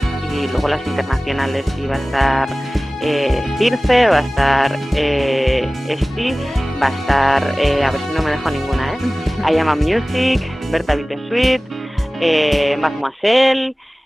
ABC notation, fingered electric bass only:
X:1
M:4/4
L:1/16
Q:"Swing 16ths" 1/4=110
K:B
V:1 name="Fingered electric bass" clef=bass
F,,,2 F,,2 F,,,2 F,,2 F,,, F,,, F,,2 F,,,2 =C,,2 | C,,2 C,2 C,,2 C,2 C,, C,, C,2 C,,2 =C,,2 | C,,2 C,2 C,,2 C,2 C,, C,, C,2 C,,2 ^E,,,2 | F,,,2 F,,2 F,,,2 F,,2 F,,, F,,, F,,2 F,,,2 ^E,,,2 |
F,,,2 F,,2 F,,,2 F,,2 F,,, F,,, F,,2 F,,,2 A,,,2 | z16 |]